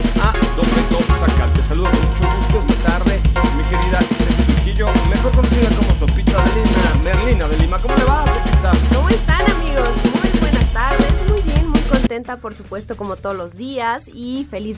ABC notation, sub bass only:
X:1
M:4/4
L:1/16
Q:"Swing 16ths" 1/4=159
K:Ebdor
V:1 name="Sub bass" clef=bass
E,,,8- E,,,2 z D,, D,,2 E,,2 | A,,,8- A,,,2 G,,,6 | A,,,8- A,,,2 z2 A,,,2 C,,2 | A,,,8 C,,3 A,,,4- A,,, |
A,,,8- A,,,2 G,,,6 | E,,,8- E,,,2 D,,6 | E,,,8- E,,,2 z2 E,,,2 A,,,2 | E,,,8 G,,,3 E,,,4- E,,, |]